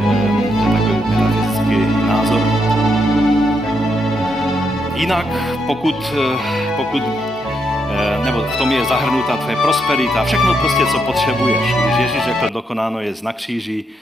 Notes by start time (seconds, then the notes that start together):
Already playing: B4
0.00 G#1 G#2 G#3 G#5
0.11 B3 G#4 F5
0.25 G#3 B4 G#5
0.38 B3 G#4 F5
0.51 A1 A2 A3 A4 A5
0.64 C#4 F#4 F#5
0.77 A3 A4 A5
0.90 C#4 F#4 F#5
1.03 A1 A2 A3 A4 A5
1.16 C#4 F#4 F#5
1.29 A3 A4 A5
1.42 C#4 F#4 F#5
1.55 A1 A2 C#4 A4 E5
2.59 D4 F#5
3.65 A1 A2 C#4 A4 E5
4.19 F#1 F#2 F#5
4.74 E1 E2 A5
5.30 B3 B4 G#5
5.85 A1 A2 A4 C#5 A5
6.12 C#6
6.38 G#1 G#2 E4 B4 B5
6.65 G#5
6.92 A1 A2 F#4 A4 F#5
7.19 E5
7.45 C#2 C#3 E4 A4 C#5 A5
7.71 C#5 D5
7.97 D2 D3 F#4 B4 D6
8.24 F#6
8.50 C#2 C#3 G4 A4 E5 E6
8.77 C#6
9.03 D2 D3 F#4 D5 B5
9.29 A5
9.55 F#4 A4 D6
9.81 C#6
10.07 B1 B2 G#4 D5 B5
10.33 D6
10.59 C#2 C#3 E5 C#6
10.85 B5
11.12 A1 A2 F#4 C#5 A5
11.39 C#6
11.64 B1 B2 D5 B5
11.91 G#5
12.17 E1 E2 A4 C#5 E5 A5
12.44 F#5